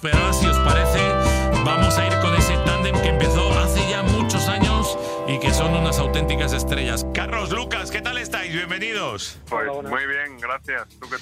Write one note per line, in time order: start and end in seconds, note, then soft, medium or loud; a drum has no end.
0.12 0.40 C2 medium
0.12 0.69 C3 medium
0.12 0.70 G3 medium
0.12 2.09 C4 medium
0.12 0.99 E4 medium
0.12 0.39 C5 medium
0.12 0.23 C5 medium
0.12 kick medium
0.12 cross-stick medium
0.12 low agogo medium
0.12 shekere medium
0.27 shekere soft
0.41 0.94 C2 medium
0.41 0.98 E5 medium
0.41 closed hi-hat soft
0.41 shekere medium
0.55 0.69 D5 medium
0.55 shekere soft
0.69 2.94 E3 medium
0.69 1.26 G3 medium
0.69 0.83 C5 medium
0.69 kick medium
0.69 cross-stick medium
0.69 low agogo medium
0.69 shekere medium
0.83 0.97 A4 medium
0.97 1.50 C2 medium
0.97 2.40 E4 medium
0.97 1.24 G4 medium
0.97 1.56 D5 medium
0.97 closed hi-hat soft
0.97 shekere medium
1.25 1.81 G3 medium
1.25 1.52 G4 medium
1.25 kick medium
1.25 cross-stick medium
1.25 low agogo soft
1.25 shekere medium
1.52 2.34 G2 medium
1.52 1.82 C3 medium
1.52 1.80 A4 medium
1.52 1.61 C5 medium
1.52 cross-stick medium
1.52 closed hi-hat soft
1.52 low agogo medium
1.52 shekere medium
1.69 2.08 E5 medium
1.81 2.35 G2 medium
1.81 2.39 G3 medium
1.81 2.08 B4 medium
1.81 kick medium
1.81 shekere medium
1.97 cross-stick medium
1.97 low agogo medium
2.09 2.39 C4 medium
2.09 2.36 C5 medium
2.09 2.24 E5 medium
2.09 closed hi-hat soft
2.09 shekere medium
2.25 2.37 D5 medium
2.37 2.65 C2 medium
2.37 2.94 C3 medium
2.37 2.94 G3 medium
2.37 4.33 C4 soft
2.37 3.23 E4 medium
2.37 4.03 C5 medium
2.37 2.51 E5 medium
2.37 kick medium
2.37 cross-stick medium
2.37 low agogo medium
2.37 shekere medium
2.51 2.65 D5 medium
2.51 shekere soft
2.65 3.19 C2 medium
2.65 2.92 C5 medium
2.65 closed hi-hat soft
2.65 shekere medium
2.82 shekere soft
2.94 4.60 E3 medium
2.94 3.51 G3 medium
2.94 3.21 G4 medium
2.94 kick medium
2.94 cross-stick medium
2.94 low agogo medium
2.94 shekere medium
3.21 3.75 C2 medium
3.21 3.79 E4 medium
3.21 3.35 B4 medium
3.21 closed hi-hat soft
3.21 shekere medium
3.35 3.49 C5 medium
3.50 4.06 G3 medium
3.50 3.77 D5 medium
3.50 kick medium
3.50 cross-stick medium
3.50 low agogo medium
3.50 shekere medium
3.77 4.60 G2 medium
3.77 4.07 C3 medium
3.77 5.02 E4 medium
3.77 3.91 C5 medium
3.77 cross-stick medium
3.77 closed hi-hat soft
3.77 low agogo medium
3.77 shekere medium
3.92 4.05 B4 medium
4.06 4.60 G2 medium
4.06 4.82 G3 medium
4.06 4.20 C5 medium
4.06 kick medium
4.06 snare soft
4.06 shekere medium
4.20 4.33 A4 medium
4.20 high tom soft
4.20 low agogo medium
4.33 4.59 C4 soft
4.33 4.61 G4 medium
4.33 mid tom medium
4.33 shekere medium
4.48 floor tom soft
4.61 4.78 C2 medium
4.61 5.48 C3 medium
4.61 4.79 C5 medium
4.61 kick medium
4.61 snare medium
4.61 low agogo medium
4.61 shekere medium
4.67 4.70 E5 medium
4.67 4.74 G5 medium
4.74 5.57 E3 medium
4.74 4.85 C6 medium
4.83 5.67 G3 medium
4.94 5.77 C4 medium
5.04 5.87 E4 medium
5.46 8.34 C2 medium
5.46 8.98 C3 medium
5.46 8.34 C5 medium
5.46 kick medium
5.46 crash medium
5.46 low agogo medium
5.46 shekere medium
5.51 8.36 E5 medium
5.55 9.08 E3 medium
5.55 8.38 G5 medium
5.55 8.40 C6 medium
5.67 9.08 G3 medium
5.78 9.08 C4 medium
5.88 9.08 E4 medium